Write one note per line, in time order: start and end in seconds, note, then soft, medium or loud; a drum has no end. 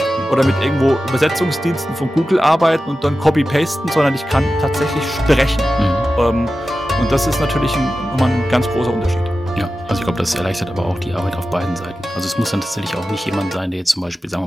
0.00 0.36 E4 medium
0.00 0.41 E4 medium
0.00 0.36 A4 soft
0.00 0.41 C#5 medium
0.00 0.36 C#5 medium
0.00 darbuka tek medium
0.24 darbuka tek soft
0.42 0.88 G3 medium
0.42 1.05 D4 medium
0.42 1.07 A#4 loud
0.42 darbuka dum loud
0.88 1.57 G4 medium
0.88 1.58 A#4 soft
0.88 1.58 D5 medium
0.88 darbuka tek medium
1.08 1.29 C#4 medium
1.08 1.31 A4 medium
1.08 darbuka tek soft
1.29 2.15 D3 medium
1.29 3.86 A#3 medium
1.29 3.86 G4 medium
1.29 darbuka tek medium
1.74 2.43 G4 medium
1.74 2.43 A#4 soft
1.74 2.44 D5 medium
1.74 darbuka tek medium
2.17 3.01 G3 medium
2.17 darbuka tek medium
2.40 darbuka tek soft
2.60 3.29 G4 soft
2.60 3.29 A#4 soft
2.60 3.30 D5 medium
3.04 3.87 D3 medium
3.04 darbuka dum medium
3.46 3.88 G4 medium
3.46 3.89 A#4 soft
3.46 3.89 D5 medium
3.46 darbuka tek medium
3.88 4.30 A#3 medium
3.88 4.29 G4 medium
3.88 4.24 G4 medium
3.88 4.24 A#4 soft
3.88 4.24 D5 soft
3.88 darbuka tek medium
4.11 darbuka tek soft
4.31 4.93 D2 loud
4.31 5.16 D3 medium
4.31 4.73 D4 medium
4.31 4.72 A4 medium
4.31 darbuka dum loud
4.74 4.82 C#4 medium
4.74 5.44 D4 medium
4.74 5.45 F4 medium
4.74 4.80 A4 medium
4.74 5.45 A4 medium
4.74 darbuka tek medium
4.82 4.91 C#4 soft
4.82 4.87 A4 medium
4.89 4.98 C#4 medium
4.89 4.95 A4 medium
4.96 5.06 C#4 soft
4.96 5.03 A4 medium
4.96 darbuka tek soft
5.04 5.14 C#4 soft
5.04 5.11 A4 medium
5.12 5.22 C#4 soft
5.12 5.18 A4 medium
5.18 5.79 A1 loud
5.18 6.02 A3 medium
5.18 5.25 A4 medium
5.18 darbuka tek medium
5.23 5.29 C#4 medium
5.23 5.32 A4 medium
5.31 5.37 C#4 medium
5.31 5.41 A4 medium
5.38 5.44 C#4 medium
5.43 5.52 C#4 medium
5.43 5.51 A4 medium
5.59 6.29 D4 soft
5.59 6.30 F4 medium
5.59 6.30 A4 medium
5.59 6.67 C#5 loud
5.59 darbuka tek medium
5.63 6.66 F4 medium
6.04 6.64 D2 medium
6.04 6.88 D3 medium
6.04 darbuka tek medium
6.26 darbuka tek soft
6.47 7.16 D4 soft
6.47 7.16 F4 soft
6.47 7.16 A4 medium
6.47 darbuka tek medium
6.68 6.89 F4 medium
6.68 6.88 D5 medium
6.89 7.80 A1 medium
6.89 7.73 A3 medium
6.89 7.31 F4 medium
6.89 7.30 C#5 loud
6.89 darbuka dum medium
7.32 7.74 D4 medium
7.32 7.73 F4 medium
7.32 7.75 F4 soft
7.32 7.75 A4 medium
7.32 7.73 D5 loud
7.32 darbuka tek medium
7.74 8.10 D4 soft
7.74 8.10 F4 soft
7.74 8.16 F4 medium
7.74 8.10 A4 soft
7.74 8.18 D5 loud
7.74 darbuka tek medium
7.98 darbuka tek soft
8.18 8.79 A#1 medium
8.18 9.02 A#3 medium
8.18 11.14 D4 medium
8.18 11.14 A4 medium
8.18 darbuka dum loud
8.40 darbuka tek soft
8.61 9.30 F4 medium
8.61 9.30 D5 medium
8.61 darbuka tek medium
9.04 9.64 F2 medium
9.04 9.87 F3 medium
9.04 darbuka tek medium
9.25 darbuka tek soft
9.46 10.16 F4 medium
9.46 10.16 D5 medium
9.46 darbuka tek medium
9.68 darbuka tek soft
9.89 10.50 A#1 medium
9.89 10.72 A#3 medium
9.89 darbuka tek medium
10.32 11.01 F4 soft
10.32 11.01 D5 medium
10.32 darbuka tek medium
10.74 11.66 F2 medium
10.74 11.59 F3 medium
10.74 darbuka dum medium
11.17 11.59 F4 medium
11.17 11.60 A#4 soft
11.17 11.60 D5 medium
11.17 darbuka tek medium
11.60 11.95 F4 soft
11.60 11.95 A#4 soft
11.60 11.95 D5 soft
11.60 darbuka tek medium
11.83 darbuka tek soft
12.04 12.87 C#4 medium
12.04 12.45 C#5 medium
12.45 13.15 E4 soft
12.45 12.86 A#4 medium
12.45 13.15 C#5 soft
12.86 13.57 E3 medium
12.86 12.95 A4 medium
12.96 13.01 A4 medium
13.02 13.08 A4 medium
13.09 13.16 A4 medium
13.17 13.25 A4 medium
13.26 13.32 A4 soft
13.30 13.57 E4 soft
13.30 13.57 A4 soft
13.30 13.40 A4 medium
13.30 13.57 C#5 soft
13.41 13.48 A4 medium
13.51 13.57 A#4 medium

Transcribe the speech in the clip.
mhm. oder mit irgendwo Übersetzungsdiensten von Google arbeiten und dann copy-pasten, sondern ich kann tatsächlich sprechen. Mhm. Ähm, und das ist natürlich ein, nochmal ein ganz großer Unterschied. Ja, also ich glaube, das erleichtert aber auch die Arbeit auf beiden Seiten. Also es muss dann tatsächlich auch nicht jemand sein, der jetzt zum Beispiel, sagen wir